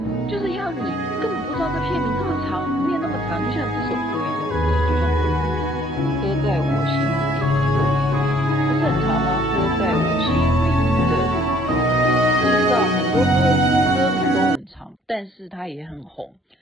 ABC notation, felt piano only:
X:1
M:4/4
L:1/8
Q:1/4=83
K:Bmix
V:1 name="Felt piano" clef=bass
B,,, D F,, D F,, D F,, D | G,, D B,, D D, D D, D | C,, D G,, E G,, D G,, D | A,,, E E,, E, E,, E E,, E |
B,,, D F,, D F,, D F,, D |]